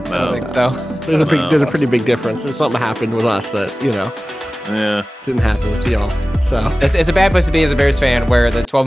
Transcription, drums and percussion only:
0.05 snare medium
0.05 closed hi-hat medium
0.18 closed hi-hat soft
0.18 high conga medium
0.29 open hi-hat medium
0.29 mid tom medium
0.42 closed hi-hat soft
0.42 high conga medium
0.54 snare medium
0.54 closed hi-hat medium
0.66 closed hi-hat soft
0.66 high conga medium
0.78 open hi-hat loud
0.90 closed hi-hat medium
0.90 mid tom medium
1.02 snare medium
1.02 closed hi-hat medium
1.26 open hi-hat loud
1.38 closed hi-hat medium
1.38 mid tom medium
1.50 snare medium
1.50 closed hi-hat medium
1.75 snare medium
1.75 open hi-hat loud
1.87 closed hi-hat soft
1.99 snare medium
1.99 closed hi-hat medium
2.11 closed hi-hat soft
2.11 high conga medium
2.23 snare medium
2.23 open hi-hat loud
2.23 mid tom loud
2.35 closed hi-hat soft
2.35 high conga medium
2.47 snare medium
2.47 closed hi-hat medium
2.59 closed hi-hat soft
2.59 high conga medium
2.71 snare medium
2.71 open hi-hat loud
2.84 closed hi-hat medium
2.96 snare medium
2.96 closed hi-hat medium
3.20 snare medium
3.20 open hi-hat loud
3.32 closed hi-hat medium
3.44 snare medium
3.44 closed hi-hat medium
3.56 snare medium
3.56 open hi-hat medium
3.68 snare loud
3.68 open hi-hat loud
3.80 snare medium
3.80 closed hi-hat soft
3.92 snare loud
3.92 closed hi-hat medium
4.05 snare medium
4.05 closed hi-hat soft
4.05 high conga medium
4.17 snare medium
4.17 open hi-hat loud
4.17 mid tom medium
4.29 snare medium
4.29 closed hi-hat medium
4.29 high conga medium
4.41 snare loud
4.41 closed hi-hat medium
4.53 snare medium
4.53 closed hi-hat soft
4.53 high conga medium
4.65 snare loud
4.65 open hi-hat loud
4.77 snare loud
4.77 closed hi-hat medium
4.77 mid tom medium
5.38 kick loud
5.38 closed hi-hat medium
5.38 crash loud
5.38 shaker medium
5.50 shaker soft
5.62 open hi-hat loud
5.74 closed hi-hat medium
5.74 shaker medium
5.86 kick loud
5.86 clap loud
5.86 closed hi-hat medium
5.86 shaker medium
5.98 closed hi-hat soft
5.98 shaker soft
6.10 open hi-hat loud
6.22 closed hi-hat medium
6.22 shaker medium
6.34 kick loud
6.34 closed hi-hat medium
6.34 shaker medium
6.47 closed hi-hat soft
6.47 shaker soft
6.59 open hi-hat loud
6.71 closed hi-hat medium
6.71 shaker medium
6.83 kick loud
6.83 clap loud
6.83 closed hi-hat medium
6.83 shaker medium
6.96 shaker soft
7.07 open hi-hat loud
7.19 closed hi-hat medium
7.19 shaker medium
7.31 kick loud
7.31 closed hi-hat medium
7.31 shaker medium
7.44 shaker soft
7.55 open hi-hat loud
7.68 closed hi-hat medium
7.68 shaker medium
7.80 kick loud
7.80 clap loud
7.80 closed hi-hat medium
7.80 shaker medium
7.92 closed hi-hat soft
7.92 shaker soft
8.04 open hi-hat loud
8.16 closed hi-hat medium
8.16 shaker medium
8.28 kick loud
8.28 closed hi-hat medium
8.28 shaker medium
8.40 closed hi-hat soft
8.40 shaker soft
8.52 clap medium
8.52 open hi-hat loud

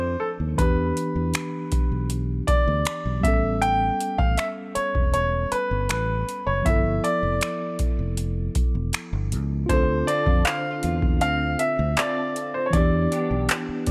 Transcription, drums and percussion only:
0.58 kick loud
0.58 closed hi-hat medium
0.97 closed hi-hat medium
1.34 finger snap loud
1.34 closed hi-hat medium
1.72 kick medium
1.72 closed hi-hat medium
2.10 closed hi-hat medium
2.48 kick medium
2.48 closed hi-hat medium
2.85 finger snap loud
2.85 closed hi-hat medium
3.24 kick loud
3.24 closed hi-hat medium
3.62 closed hi-hat medium
4.00 closed hi-hat medium
4.19 kick loud
4.38 finger snap medium
4.38 closed hi-hat medium
4.75 closed hi-hat medium
4.95 kick medium
5.14 closed hi-hat medium
5.52 closed hi-hat medium
5.89 finger snap loud
5.89 closed hi-hat medium
6.29 closed hi-hat medium
6.66 kick loud
6.66 closed hi-hat medium
7.04 closed hi-hat medium
7.41 finger snap loud
7.41 closed hi-hat medium
7.79 kick medium
7.79 closed hi-hat medium
8.17 closed hi-hat medium
8.55 kick medium
8.55 closed hi-hat medium
8.93 finger snap loud
8.93 closed hi-hat medium
9.32 closed hi-hat medium
9.69 kick medium
9.69 closed hi-hat medium
10.08 closed hi-hat medium
10.26 kick loud
10.45 clap loud
10.45 closed hi-hat medium
10.83 closed hi-hat medium
11.02 kick medium
11.21 closed hi-hat medium
11.59 closed hi-hat medium
11.97 clap loud
11.97 closed hi-hat medium
12.36 closed hi-hat medium
12.73 kick medium
12.73 closed hi-hat medium
13.12 closed hi-hat medium
13.49 clap loud
13.49 closed hi-hat medium
13.87 kick medium
13.87 closed hi-hat medium

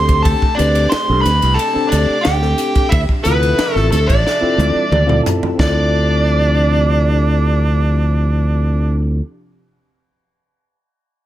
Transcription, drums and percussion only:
0.09 kick medium
0.09 ride medium
0.25 kick loud
0.25 ride medium
0.42 kick medium
0.59 hi-hat pedal medium
0.59 ride medium
0.75 ride medium
0.92 snare loud
0.92 ride medium
1.25 snare soft
1.25 hi-hat pedal medium
1.25 ride medium
1.42 ride medium
1.59 ride medium
1.92 hi-hat pedal medium
1.92 ride medium
2.25 snare loud
2.25 ride medium
2.42 snare soft
2.58 hi-hat pedal medium
2.58 ride medium
2.75 kick medium
2.75 ride medium
2.92 kick loud
2.92 ride medium
3.09 kick medium
3.25 hi-hat pedal medium
3.25 ride medium
3.43 ride medium
3.59 snare loud
3.59 ride medium
3.76 snare soft
3.92 hi-hat pedal medium
3.92 ride medium
4.09 kick medium
4.09 ride medium
4.27 snare medium
4.59 hi-hat pedal medium
4.59 high tom medium
4.92 mid tom medium
5.09 mid tom medium
5.26 floor tom medium
5.26 hi-hat pedal medium
5.43 floor tom medium
5.59 kick loud
5.59 snare medium

